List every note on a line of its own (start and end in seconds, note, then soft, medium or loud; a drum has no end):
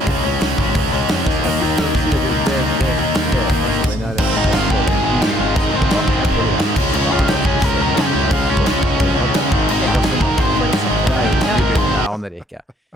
0.07 0.18 C#2 medium
0.07 0.22 C#3 medium
0.07 0.23 G#3 loud
0.07 0.23 C#4 loud
0.07 kick loud
0.07 open hi-hat medium
0.23 0.36 C#2 medium
0.23 0.39 C#3 medium
0.23 0.40 G#3 medium
0.23 0.40 C#4 medium
0.40 0.53 C#2 medium
0.40 0.57 C#3 medium
0.40 0.58 G#3 medium
0.40 0.58 C#4 loud
0.40 snare loud
0.40 open hi-hat medium
0.58 0.69 G#1 medium
0.58 0.74 C#3 medium
0.58 0.75 G#3 medium
0.58 0.75 C#4 medium
0.58 kick medium
0.75 0.87 C#2 medium
0.75 0.90 C#3 medium
0.75 0.91 G#3 medium
0.75 0.91 C#4 medium
0.75 kick loud
0.75 open hi-hat medium
0.91 1.04 C#2 medium
0.91 1.08 C#3 medium
0.91 1.08 G#3 medium
0.91 1.09 C#4 medium
1.09 1.22 F2 medium
1.09 1.25 C#3 medium
1.09 1.26 G#3 medium
1.09 1.26 C#4 loud
1.09 snare loud
1.09 open hi-hat medium
1.26 1.38 D#2 medium
1.26 1.43 D#3 medium
1.26 1.43 A#3 loud
1.26 1.44 D#4 medium
1.26 kick medium
1.43 1.56 D#2 medium
1.43 1.60 D#3 medium
1.43 1.61 A#3 medium
1.43 1.61 D#4 medium
1.43 open hi-hat medium
1.61 1.73 D#2 medium
1.61 1.78 D#3 medium
1.61 1.78 A#3 medium
1.61 1.79 D#4 medium
1.78 1.90 D#2 medium
1.78 1.94 D#3 medium
1.78 1.95 A#3 loud
1.78 1.95 D#4 loud
1.78 snare loud
1.78 open hi-hat medium
1.95 2.06 D#2 medium
1.95 2.10 D#3 medium
1.95 2.11 A#3 medium
1.95 2.12 D#4 medium
1.95 kick medium
2.12 2.23 D#2 medium
2.12 2.27 D#3 medium
2.12 2.28 A#3 loud
2.12 2.29 D#4 loud
2.12 kick loud
2.12 open hi-hat medium
2.29 2.41 C#2 medium
2.29 2.45 D#3 medium
2.29 2.46 A#3 medium
2.29 2.46 D#4 medium
2.46 2.70 C#2 medium
2.46 2.62 D#3 medium
2.46 2.63 A#3 medium
2.46 2.63 D#4 loud
2.46 snare loud
2.46 open hi-hat medium
2.63 2.79 D#3 medium
2.63 2.80 A#3 medium
2.63 2.80 D#4 medium
2.80 2.93 D#2 medium
2.80 2.97 D#3 medium
2.80 2.97 A#3 loud
2.80 2.97 D#4 medium
2.80 kick loud
2.80 open hi-hat medium
2.98 3.10 D#2 medium
2.98 3.13 D#3 medium
2.98 3.14 A#3 loud
2.98 3.14 D#4 medium
3.15 3.27 D#2 medium
3.15 3.31 D#3 medium
3.15 3.32 A#3 medium
3.15 3.32 D#4 loud
3.15 snare loud
3.15 open hi-hat medium
3.32 3.44 A#1 medium
3.32 3.48 D#3 medium
3.32 3.49 A#3 medium
3.32 3.50 D#4 loud
3.32 kick medium
3.49 3.61 D#2 medium
3.49 3.66 D#3 medium
3.49 3.66 A#3 medium
3.49 3.67 D#4 medium
3.49 kick loud
3.49 open hi-hat medium
3.67 3.79 G1 medium
3.67 3.83 D#3 medium
3.67 3.83 A#3 medium
3.67 3.84 D#4 medium
3.84 kick loud
3.84 crash loud
4.18 4.33 G#1 loud
4.18 4.36 G#2 loud
4.18 4.36 D#3 loud
4.18 4.36 G#3 loud
4.18 4.36 C4 medium
4.18 4.37 C5 medium
4.18 kick loud
4.18 crash loud
4.18 crash medium
4.36 4.51 G#1 medium
4.36 4.53 G#2 medium
4.36 4.53 D#3 loud
4.36 4.54 G#3 loud
4.36 4.53 D#4 medium
4.36 4.52 D#5 medium
4.44 kick medium
4.52 4.82 G#1 loud
4.52 4.70 G#2 loud
4.52 4.70 D#3 loud
4.52 4.71 G#3 loud
4.52 4.70 F4 medium
4.52 4.71 F5 loud
4.52 snare loud
4.52 crash medium
4.70 4.87 G#2 medium
4.70 4.87 D#3 medium
4.70 4.89 G#3 loud
4.70 4.87 G4 medium
4.70 4.88 G5 loud
4.70 kick medium
4.88 5.17 G#1 medium
4.88 5.04 G#2 loud
4.88 5.04 D#3 loud
4.88 5.05 G#3 loud
4.88 5.03 G#4 medium
4.88 5.03 G#5 loud
4.88 kick loud
4.88 crash medium
5.04 5.20 G#2 medium
5.04 5.21 D#3 medium
5.04 5.22 G#3 medium
5.04 5.21 G#4 medium
5.04 5.21 G#5 loud
5.21 5.38 G#2 loud
5.21 5.36 G#2 loud
5.21 5.38 D#3 loud
5.21 5.40 G#3 loud
5.21 5.29 G4 medium
5.21 5.30 G5 medium
5.21 snare loud
5.21 crash medium
5.30 5.54 F4 medium
5.30 5.54 F5 medium
5.39 5.54 G#1 medium
5.39 5.54 G#2 medium
5.39 5.54 D#3 medium
5.39 5.56 G#3 medium
5.55 5.71 G#1 loud
5.55 5.72 G#2 loud
5.55 5.72 D#3 loud
5.55 5.73 G#3 loud
5.55 5.72 D#4 medium
5.55 5.76 D#5 loud
5.55 kick loud
5.55 crash medium
5.73 5.88 G#1 loud
5.73 5.88 G#2 medium
5.73 5.88 D#3 medium
5.73 5.89 G#3 loud
5.73 6.39 C4 medium
5.73 6.43 C5 medium
5.82 kick medium
5.89 6.20 G#1 medium
5.89 6.05 G#2 loud
5.89 6.06 D#3 loud
5.89 6.07 G#3 loud
5.89 snare loud
5.89 crash medium
6.07 6.22 G#2 medium
6.07 6.22 D#3 loud
6.07 6.24 G#3 medium
6.07 kick medium
6.23 6.54 G#1 loud
6.23 6.39 G#2 loud
6.23 6.40 D#3 loud
6.23 6.41 G#3 loud
6.23 kick loud
6.23 crash medium
6.41 6.57 G#2 medium
6.41 6.58 D#3 medium
6.41 6.59 G#3 loud
6.58 6.75 G#2 loud
6.58 6.75 G#2 medium
6.58 6.75 D#3 loud
6.58 6.76 G#3 loud
6.58 snare loud
6.58 crash medium
6.76 6.91 C#2 medium
6.76 6.93 C#3 medium
6.76 6.93 G#3 medium
6.76 6.93 C#4 loud
6.76 kick loud
6.76 crash loud
6.93 7.08 C#2 loud
6.93 7.09 C#3 loud
6.93 7.10 G#3 loud
6.93 7.10 C#4 loud
6.93 7.11 C#4 medium
6.93 7.11 C#5 medium
6.93 crash medium
7.10 7.26 C#2 loud
7.10 7.26 C#3 medium
7.10 7.27 G#3 loud
7.10 7.27 C#4 loud
7.10 7.27 F4 medium
7.10 7.29 F5 medium
7.19 kick medium
7.27 7.57 C#2 loud
7.27 7.43 C#3 loud
7.27 7.44 G#3 loud
7.27 7.44 C#4 loud
7.27 7.44 G4 medium
7.27 7.46 G5 medium
7.27 snare loud
7.27 crash medium
7.44 7.60 C#3 medium
7.44 7.61 G#3 medium
7.44 7.60 C#4 loud
7.44 7.62 G#4 medium
7.44 7.64 G#5 loud
7.44 kick medium
7.61 7.91 C#2 loud
7.61 7.77 C#3 loud
7.61 7.79 G#3 loud
7.61 7.78 C#4 loud
7.61 7.80 A#4 medium
7.61 7.80 A#5 loud
7.61 kick loud
7.61 crash medium
7.79 7.94 C#3 medium
7.79 7.96 G#3 medium
7.79 7.95 C#4 medium
7.79 7.97 A#4 medium
7.79 7.97 A#5 loud
7.95 8.12 C#3 medium
7.95 8.14 G#3 loud
7.95 8.13 C#4 loud
7.95 8.06 G#4 medium
7.95 8.06 G#5 medium
7.95 snare loud
7.95 crash medium
8.07 8.31 G4 medium
8.07 8.30 G5 loud
8.14 8.29 C#2 medium
8.14 8.30 C#3 medium
8.14 8.31 G#3 medium
8.14 8.31 C#4 medium
8.31 8.46 C#2 loud
8.31 8.48 C#3 loud
8.31 8.49 G#3 loud
8.31 8.49 C#4 loud
8.31 8.48 F4 medium
8.31 8.50 F5 loud
8.31 kick loud
8.31 crash medium
8.49 8.63 C#2 loud
8.49 8.64 C#3 loud
8.49 8.66 G#3 medium
8.49 9.14 C#4 medium
8.49 8.65 C#4 loud
8.49 9.14 C#5 medium
8.57 kick medium
8.65 8.95 C#2 medium
8.65 8.81 C#3 loud
8.65 8.83 G#3 medium
8.65 8.82 C#4 loud
8.65 snare loud
8.65 crash medium
8.82 8.99 C#3 medium
8.82 9.00 G#3 loud
8.82 8.99 C#4 medium
8.82 kick medium
9.00 9.29 C#2 medium
9.00 9.16 C#3 medium
9.00 9.18 G#3 loud
9.00 9.17 C#4 loud
9.00 kick loud
9.00 crash medium
9.17 9.33 C#3 medium
9.17 9.34 G#3 medium
9.17 9.34 C#4 loud
9.34 9.50 C#3 medium
9.34 9.49 C#3 medium
9.34 9.53 G#3 loud
9.34 9.51 C#4 loud
9.34 snare loud
9.34 crash medium
9.52 9.66 G#1 medium
9.52 9.69 G#2 medium
9.52 9.69 D#3 loud
9.52 9.71 G#3 loud
9.52 kick loud
9.69 9.84 G#1 loud
9.69 9.86 G#2 loud
9.69 9.86 D#3 loud
9.69 9.87 G#3 loud
9.69 9.86 D#4 medium
9.69 9.88 D#5 medium
9.69 crash medium
9.87 10.02 G#1 loud
9.87 10.03 G#2 medium
9.87 10.03 D#3 medium
9.87 10.04 G#3 loud
9.87 10.03 G4 medium
9.87 10.04 G5 medium
9.95 kick medium
10.03 10.33 G#1 medium
10.03 10.19 G#2 medium
10.03 10.20 D#3 medium
10.03 10.20 G#3 loud
10.03 10.20 G#4 medium
10.03 10.21 G#5 medium
10.03 snare loud
10.03 crash medium
10.21 10.36 G#2 medium
10.21 10.36 D#3 medium
10.21 10.37 G#3 loud
10.21 10.38 A#4 medium
10.21 10.39 A#5 loud
10.21 kick medium
10.37 10.67 G#1 loud
10.37 10.54 G#2 loud
10.37 10.55 D#3 loud
10.37 10.55 G#3 loud
10.37 10.54 C5 medium
10.37 10.56 C6 loud
10.37 kick loud
10.37 crash medium
10.55 10.71 G#2 medium
10.55 10.72 D#3 medium
10.55 10.72 G#3 medium
10.72 10.88 G#2 loud
10.72 10.87 G#2 medium
10.72 10.89 D#3 medium
10.72 10.89 G#3 medium
10.72 snare loud
10.72 crash medium
10.90 11.05 G#1 medium
10.90 11.05 G#2 medium
10.90 11.06 D#3 medium
10.90 11.06 G#3 medium
11.07 11.22 G#1 loud
11.07 11.23 G#2 loud
11.07 11.23 D#3 loud
11.07 11.24 G#3 loud
11.07 11.13 D#4 medium
11.07 11.14 D#5 medium
11.07 kick loud
11.07 crash medium
11.24 11.39 G#1 medium
11.24 11.40 G#2 medium
11.24 11.41 D#3 medium
11.24 11.41 G#3 loud
11.24 11.40 G4 medium
11.24 11.40 G5 medium
11.33 kick medium
11.41 11.71 G#1 medium
11.41 11.58 G#2 medium
11.41 11.58 D#3 loud
11.41 11.59 G#3 medium
11.41 11.58 G#4 medium
11.41 11.59 G#5 medium
11.41 snare loud
11.41 crash medium
11.58 11.75 G#2 medium
11.58 11.76 D#3 medium
11.58 11.76 G#3 loud
11.58 11.75 A#4 medium
11.58 11.76 A#5 medium
11.58 kick medium
11.75 12.05 G#1 medium
11.75 11.92 G#2 loud
11.75 11.93 D#3 loud
11.75 11.93 G#3 loud
11.75 11.93 C5 medium
11.75 11.93 C6 loud
11.75 kick loud
11.75 crash medium
11.93 12.06 G#2 medium
11.93 12.06 D#3 medium
11.93 12.06 G#3 loud